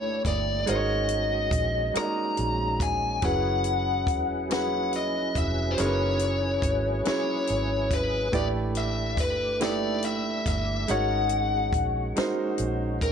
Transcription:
Already playing: fingered electric bass G1, tonewheel organ A3 D4 G4, grand piano A3 E4 G4 B4 C#5 D5, lead electric guitar C#5
0.25 fingered electric bass G1, lead electric guitar D5, kick, closed hi-hat
0.66 fingered electric bass G#1, grand piano G#3 D#4 F#4 A#4 C5, tonewheel organ G#3 C#4 F#4, lead electric guitar D#5, closed hi-hat
0.76 grand piano C#5
1.09 closed hi-hat
1.51 fingered electric bass A#1, kick, closed hi-hat
1.94 grand piano G#3 D#4 F#4 A#4 D5, lead electric guitar A#5, muted fingered electric bass stroke, cross-stick, closed hi-hat
2.03 grand piano D#5
2.37 fingered electric bass A#1, closed hi-hat
2.80 lead electric guitar G#5, kick, closed hi-hat
3.21 fingered electric bass F#1, tonewheel organ F#3 E4 G#4 B4, grand piano F#3 C#4 E4 G#4 B4, lead electric guitar F#5, kick, closed hi-hat
3.64 closed hi-hat
4.07 fingered electric bass E1, kick, closed hi-hat
4.49 grand piano F#3 C#4 E4 G#4 B4, lead electric guitar F#5, snare, closed hi-hat
4.93 lead electric guitar D#5, closed hi-hat
5.35 fingered electric bass F1, lead electric guitar E5, kick, closed hi-hat
5.71 lead electric guitar C5
5.77 fingered electric bass F#1, grand piano F#3 C#4 E4 G#4 A#4, lead electric guitar C#5, closed hi-hat
5.86 grand piano B4
6.19 closed hi-hat
6.62 fingered electric bass G#1, kick, closed hi-hat
7.05 grand piano F#3 C#4 E4 G#4 C#5, lead electric guitar C#5, muted fingered electric bass stroke, snare, closed hi-hat
7.47 fingered electric bass G#1, closed hi-hat
7.91 lead electric guitar B4, kick, closed hi-hat
8.32 fingered electric bass A1, grand piano A3 E4 G4 B4 D5, tonewheel organ A3 D4 G4, lead electric guitar D5, kick, closed hi-hat
8.75 lead electric guitar E5, closed hi-hat
9.17 fingered electric bass G1, lead electric guitar B4, kick, closed hi-hat
9.60 grand piano A3 E4 G4 B4 E5, lead electric guitar D5, snare, closed hi-hat
10.03 lead electric guitar E5, closed hi-hat
10.46 fingered electric bass G1, lead electric guitar E5, kick, closed hi-hat
10.88 fingered electric bass G#1, grand piano G#3 D#4 F#4 A#4 C#5, tonewheel organ G#3 C#4 F#4, lead electric guitar F#5, closed hi-hat
11.29 closed hi-hat
11.73 fingered electric bass A#1, kick, closed hi-hat
12.16 grand piano G#3 D#4 F#4 A#4 C5, muted fingered electric bass stroke, snare, closed hi-hat
12.58 fingered electric bass A#1, closed hi-hat
13.01 lead electric guitar A#4, kick, closed hi-hat

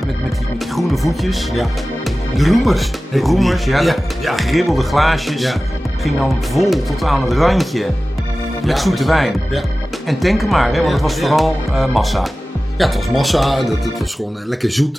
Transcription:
Already playing: string section A#3
0.02 808-style bass D#2, string section D#3 C4 G4, tonewheel organ G3 D#4 C5, kick
0.31 tonewheel organ G3 D#4 C5, kick
0.61 snare
0.90 808-style bass A#1, tonewheel organ G3 D#4 C5, kick
1.19 808-style bass C2, tonewheel organ A#3 D#4 C5, kick
1.64 tonewheel organ A#3 D#4 C5, kick
1.77 snare
2.06 808-style bass G1, tonewheel organ A#3 D#4 C5, snare
2.35 808-style bass G#1, string section D#3 G#3, tonewheel organ G#3 G4 C5, kick
2.65 tonewheel organ G#3 G4 C5, kick
2.81 808-style bass G#1
2.94 snare
3.23 808-style bass G#1
3.52 808-style bass A#1, string section D3 F3 A#3 F4, tonewheel organ A#3 F4 D5, kick
3.98 808-style bass A#1, tonewheel organ A#3 F4 D5, kick
4.10 cross-stick, snare
4.39 808-style bass A#1, tonewheel organ A#3 F4 D5
4.68 808-style bass D#2, string section D#3 C4 G4, tonewheel organ G3 D#4 C5, kick
4.98 tonewheel organ G3 D#4 C5, kick
5.27 snare
5.56 808-style bass A#1, tonewheel organ G3 D#4 C5, kick
5.85 808-style bass C2, tonewheel organ A#3 D#4 C5, string section A#3, kick
6.31 tonewheel organ A#3 D#4 C5, kick
6.43 snare
6.72 808-style bass G1, tonewheel organ A#3 D#4 C5, snare
7.01 808-style bass G#1, tonewheel organ G#3 G4 C5, string section G#3, kick
7.31 tonewheel organ G#3 G4 C5, kick
7.47 808-style bass G#1
7.60 snare
7.89 808-style bass G#1
8.18 808-style bass A#1, string section D3 F3 A#3 F4, tonewheel organ A#3 F4 D5, kick
8.63 808-style bass A#1, tonewheel organ A#3 F4 D5, kick
8.76 snare
9.06 808-style bass A#1, tonewheel organ A#3 F4 D5
9.35 808-style bass D#2, string section D#3 A#3 C4 G4, tonewheel organ G3 D#4 C5, kick
9.64 tonewheel organ G3 D#4 C5, kick
9.93 snare
10.22 808-style bass A#1, tonewheel organ G3 D#4 C5, kick
10.51 808-style bass C2, tonewheel organ A#3 D#4 C5, kick
10.96 tonewheel organ A#3 D#4 C5, kick
11.09 snare
11.38 808-style bass G1, tonewheel organ A#3 D#4 C5, snare
11.67 808-style bass G#1, tonewheel organ G#3 G4 C5, string section G#3 C4, kick
11.97 tonewheel organ G#3 G4 C5, kick
12.13 808-style bass G#1
12.26 snare
12.55 808-style bass G#1
12.84 808-style bass A#1, string section D3 F3 A#3 F4, tonewheel organ A#3 F4 D5, kick
13.29 808-style bass A#1, tonewheel organ A#3 F4 D5, kick
13.42 cross-stick, snare
13.71 808-style bass A#1, tonewheel organ A#3 F4 D5
14.00 808-style bass D#2, string section C3 G3 D#4, tonewheel organ C4 G4 D#5, kick

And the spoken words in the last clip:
met, met, die, met die groene voetjes. Ja. Die, die, De roemers. de roemers, ja. ja, de ja. Geribbelde glaasjes. Ja. Ging dan vol tot aan het randje met zoete wijn. Ja. En tanken maar, hè, want het was vooral eh, massa. ja, het was massa. Dat, het was gewoon eh, lekker zoet.